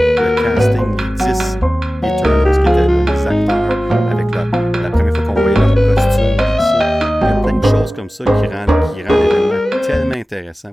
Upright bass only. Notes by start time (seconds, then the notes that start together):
Already playing: D#2
0.57 G#1
1.61 D#2
2.24 C#2
3.27 G#1
3.90 A#1
4.94 D#2
5.56 G#1
6.59 D#2
7.21 G#1
7.62 G#1
8.25 G#1
8.67 D#2
9.08 D#2
9.92 D#2